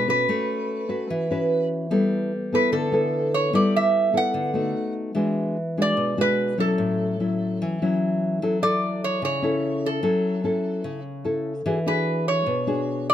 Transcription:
Already playing: B2
0.08 C#4 F#4 B4
0.29 A3
0.89 C#4 F#4 B4
1.10 E3
1.31 C#4 F#4 B4
1.90 G3 B3 E4 A4
2.52 B3 E4 A4 B4
2.72 D3 A4
2.92 B3 E4 A4
3.34 C#5
3.53 G3 B3 E4 A4 D5
3.76 E5
4.13 B3 E4 A4 F#5
4.34 D3
4.54 A3 D#4 F#4
5.15 E3 G#3 D4 F#4
5.77 G#3 D4 F#4
5.82 D5
5.97 B2
6.17 G#3 D4 F#4 B4
6.58 F#3 C#4 E4 A4
6.78 A2
7.20 F#3 C#4 E4
7.62 E3
7.82 F#3 C#4 E4
8.42 F#3 C#4 E4 A4
8.62 E4 A4 D5
9.04 C#5
9.22 C#3 C#5
9.42 C#4 E4 A4
9.86 A4
10.03 F#3 C#4 E4 A4
10.44 C#4 E4 A4
10.84 C#3
11.24 C#4 E4 A4
11.66 E3 D4 F#4 G#4
11.86 D4 F#4 G#4 B4
12.28 C#5
12.46 B2
12.67 D4 F#4 G#4
13.10 D5

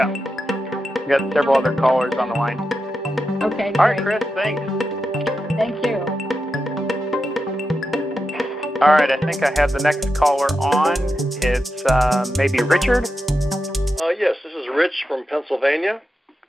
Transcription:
Already playing: G3 C4 G4 D5 A5
0.03 G3
0.15 claves
0.26 G1, cross-stick, closed hi-hat
0.38 claves
0.49 G3, cross-stick, claves
0.72 G1 G3, cross-stick, closed hi-hat
0.85 closed hi-hat, claves
0.96 cross-stick
1.19 G2 G3, closed hi-hat, claves
1.31 cross-stick, closed hi-hat
1.42 A#3
1.55 cross-stick, claves
1.65 G1 G3 D4 G4 C5, closed hi-hat, low conga, claves
1.78 G3, cross-stick, low conga
1.89 G3 G4, cross-stick
2.01 claves
2.12 G1, cross-stick, closed hi-hat
2.35 D3, claves
2.48 cross-stick
2.58 G1 G3, closed hi-hat
2.71 cross-stick, claves
2.94 cross-stick
3.05 G2 D3, closed hi-hat, claves
3.18 cross-stick
3.28 G3
3.41 D4 G4 C5, claves
3.51 G1, cross-stick, closed hi-hat
3.75 D3, cross-stick, claves
3.98 G1 G3, cross-stick, closed hi-hat, claves
4.11 claves
4.21 cross-stick
4.44 G1 D3, closed hi-hat, claves
4.57 cross-stick, closed hi-hat
4.68 G3
4.80 cross-stick, claves
4.91 G2, closed hi-hat
5.04 cross-stick, closed hi-hat
5.14 D3, claves
5.27 D4 G4 C5, cross-stick, claves
5.37 G1 G3, closed hi-hat
5.50 low conga, claves
5.61 C4, cross-stick
5.84 G1 D3, cross-stick, closed hi-hat, claves
6.07 G3, cross-stick
6.20 claves
6.30 G1, cross-stick, closed hi-hat
6.43 closed hi-hat
6.54 D3, claves
6.66 cross-stick
6.77 G2 G3, closed hi-hat
6.90 cross-stick, claves
7.13 D4 G4 C5, cross-stick
7.24 G1 D3, closed hi-hat, claves
7.36 cross-stick
7.47 G3
7.59 claves
7.70 G1, cross-stick, closed hi-hat, low conga
7.83 claves
7.93 D3, cross-stick, claves
8.17 G1 G3, cross-stick, closed hi-hat
8.29 closed hi-hat, claves
8.40 cross-stick
8.63 G1 D4, closed hi-hat, claves
8.76 cross-stick, closed hi-hat
8.86 G3
8.99 D4 G4 C5, cross-stick, claves
9.09 G1, closed hi-hat, claves
9.22 G4, cross-stick, low conga
9.33 G3, shaker
9.45 shaker
9.56 G1, closed hi-hat
9.69 shaker
9.79 D3, shaker
9.92 shaker
10.02 G1 G3, closed hi-hat
10.15 closed hi-hat, shaker
10.26 shaker
10.38 shaker
10.49 G2 D3, closed hi-hat
10.62 shaker
10.72 G3, cross-stick, shaker
10.85 D4 G4 C5, shaker
10.95 G1, closed hi-hat
11.08 shaker
11.19 D3, shaker
11.31 shaker
11.42 G1 G3, closed hi-hat
11.55 shaker
11.65 shaker
11.78 shaker
11.88 G1 D3, closed hi-hat
12.01 closed hi-hat, shaker
12.12 G3, shaker
12.24 shaker
12.35 G2, closed hi-hat
12.48 shaker
12.58 D3, cross-stick, shaker
12.71 D4 G4 C5, shaker
12.82 G1 G3, closed hi-hat
12.94 shaker
13.05 shaker
13.18 shaker
13.28 G1 D3, closed hi-hat
13.41 shaker
13.51 G3, shaker
13.64 shaker
13.75 G1, closed hi-hat
13.87 closed hi-hat, shaker

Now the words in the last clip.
Right. We got several other callers on the line. Okay, great. All right, Chris, thanks. Thank you. All right, I think I have the next caller on. It's uh, maybe Richard. Uh, yes, this is Rich from Pennsylvania.